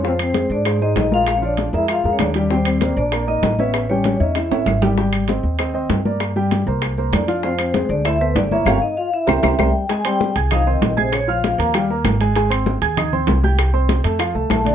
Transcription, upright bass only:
X:1
M:4/4
L:1/8
Q:1/4=195
K:Fdor
V:1 name="Upright bass" clef=bass
F,,3 A,,3 B,,,2- | B,,,3 F,,2 F,, E,,2- | E,,3 B,,,3 =A,,,2- | =A,,,3 =E,,2 A,,, _A,,,2- |
A,,,3 E,,3 G,,2- | G,,3 C,,3 F,,2- | F,,3 D,,3 G,,,2 | G,,, z3 C,, C,, C,, z |
[K:Bbdor] z3 C,,3 B,,,2- | B,,,3 E,,3 A,,,2- | A,,,3 E,,3 C,,2- | C,,3 F,,2 C,, B,,,2 |]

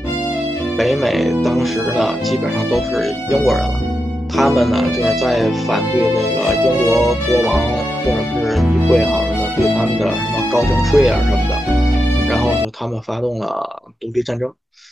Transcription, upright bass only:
X:1
M:2/4
L:1/8
Q:"Swing" 1/4=114
K:Am
V:1 name="Upright bass" clef=bass
D,,2 F,,2 | E,,2 B,,,2 | z2 A,,,2 | B,,,2 ^D,,2 |
E,,2 B,,,2 | A,,,2 E,,2 | [K:A] A,,,2 C,,2 | D,,2 D,,2 |
E,,2 B,,,2 | A,,,2 G,,,2 | F,,,2 ^A,,,2 | B,,,2 D,,2 |]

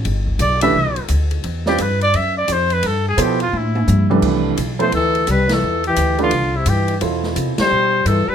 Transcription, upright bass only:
X:1
M:4/4
L:1/8
Q:"Swing" 1/4=172
K:C
V:1 name="Upright bass" clef=bass
G,,,2 B,,,2 (3C,, B,,, G,,, D,,2 | E,,2 G,,2 ^F,,2 =F,,2 | G,,2 B,,2 A,,2 G,,2 | C,,2 B,,,2 D,,2 C,,2 |
E,,2 D,,2 C,,2 G,,2 | E,,2 C, z B,,2 G,, z |]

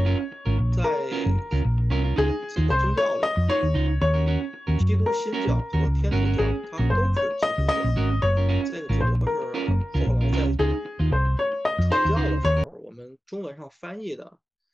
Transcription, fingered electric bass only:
X:1
M:4/4
L:1/16
Q:1/4=114
K:Db
V:1 name="Fingered electric bass" clef=bass
G,,, z2 A,,, B,,,2 z3 G,,, z D,, B,,,2 C,,2 | D,, z2 E,, C,,2 z3 F,, z E,, D,,2 E,,2- | E,, z2 E,, G,,2 z3 B,,, z E,, D,,2 =G,,,2 | A,,, z2 B,,, G,,,2 z3 D,, z B,,, A,,,2 G,,,2- |
G,,, z2 A,,, B,,,2 z3 G,,, z D,, B,,,2 C,,2 | D,, z2 E,, C,,2 z3 F,, z E,, D,,2 E,,2 |]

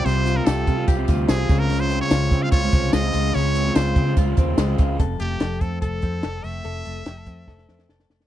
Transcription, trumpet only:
X:1
M:4/4
L:1/16
Q:1/4=146
K:F
V:1 name="Trumpet"
c3 B A4 z4 _A3 B- | B c2 _d4 f d4 _e4 | _d4 c4 z8 | z2 G4 A2 A6 e2- |
e12 z4 |]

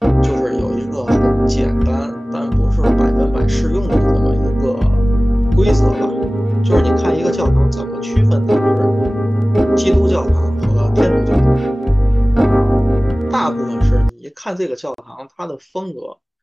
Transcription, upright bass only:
X:1
M:4/4
L:1/16
Q:1/4=85
K:Cm
V:1 name="Upright bass" clef=bass
C,, z2 G,,,3 G,,,4 E,, z3 G,,,2- | G,,,3 G,,,3 G,,,4 z G,,,4 G,,, | A,,, z2 A,,3 E,,4 C,, z3 A,,2- | A,,3 A,,3 E,,2 E,,2 E,,2 A,,,4 |
C,, z2 G,,,3 G,,,4 E,, z3 G,,,2 |]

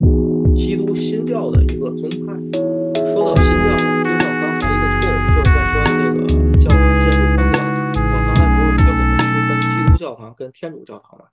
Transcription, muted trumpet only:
X:1
M:4/4
L:1/16
Q:"Swing 16ths" 1/4=72
K:E
V:1 name="Muted trumpet"
z16 | G3 F3 G4 F3 z3 | G3 F3 G4 A6 |]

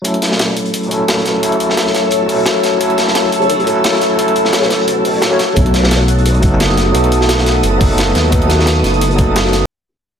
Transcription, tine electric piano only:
X:1
M:4/4
L:1/16
Q:"Swing 16ths" 1/4=174
K:F#dor
V:1 name="Tine electric piano"
[F,A,CEA]8- [F,A,CEA]2 [F,A,CEA]6 | [F,A,CEA]8- [F,A,CEA]2 [F,A,CEA]6 | [F,A,CEA]8- [F,A,CEA]2 [F,A,CEA]6 | [F,A,CEA]8- [F,A,CEA]2 z3 [F,A,CEc] z2 |
[F,A,B,DA]8- [F,A,B,DA]2 [F,A,B,DA]6 | [F,A,B,DA]8- [F,A,B,DA]2 [F,A,B,DA]6 | [F,A,B,DA]8- [F,A,B,DA]2 [F,A,B,DA]6 |]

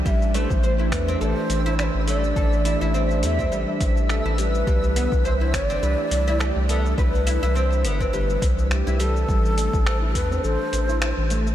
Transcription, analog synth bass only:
X:1
M:4/4
L:1/16
Q:"Swing 16ths" 1/4=104
K:Am
V:1 name="Analog synth bass" clef=bass
A,,,3 A,,,3 E,,2 A,,, z A,,,3 A,,,3 | A,,,3 A,,,3 E,,2 A,,, z A,,,3 A,,,3 | C,,3 C,,3 G,,,2 C,, z C,,3 C,,3 | C,,3 C,,3 G,,,2 G,,,2 C,,3 C,,3 |
A,,,3 A,,,3 E,,2 A,,, z A,,,3 A,,,3 |]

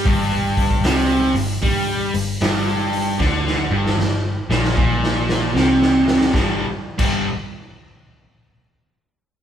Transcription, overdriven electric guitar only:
X:1
M:4/4
L:1/16
Q:"Swing" 1/4=76
K:C
V:1 name="Overdriven electric guitar" clef=bass
G,,4 C,2 G,,2 G,2 G,,2 G,,4 | D,2 G,,2 G,,2 _B,,2 B,,4 C,4 | [G,,D,G,] z2 [G,,D,G,]2 z8 z3 |]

